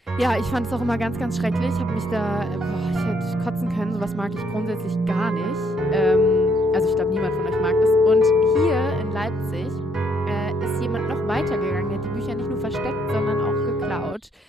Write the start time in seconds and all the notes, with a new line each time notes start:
0.06 F#2 A#4 C#5
0.43 C#3
0.80 A#3
1.15 F3
1.52 F#2 B4 D#5
1.88 C#3 A#4 C#5
2.24 A#3
2.60 F3 D#5 F#5
2.95 A#2 D5 F5
3.32 F3
3.66 C4
4.00 G#3
4.36 A#2 A#4 D5
4.72 F3
5.08 C4 G#4 C5
5.40 G#3 F4 G#4
5.77 D2 F#4 A4
6.13 A2
6.47 A3
6.82 F#3
7.16 D2 G#4 B4
7.51 A2 F#4 A4
7.85 A3
8.20 F#3 B4 D5
8.55 F#2 A#4 C#5
8.92 C#3
9.28 G#3
9.61 F#3
9.94 F#2 G#4 B4
10.27 C#3
10.61 G#3 F#4 A#4
10.97 F#3 E4 G#4
11.34 C#2 G#4 C#5
11.69 G#2
12.04 G#3
12.39 F#3
12.73 C#2 B4 D#5
13.08 G#2 G#4 C#5
13.45 G#3
13.81 F#3 D#5 F#5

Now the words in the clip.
Ja, ich fand es auch immer ganz, ganz schrecklich. Ich habe mich da, äh, boah, ich hätte kotzen können. Sowas mag ich grundsätzlich gar nicht. Ähm, also ich glaube, niemand von euch mag das. Und hier in Leipzig äh, ist jemand noch weitergegangen. Der hat die Bücher nicht nur versteckt, sondern auch geklaut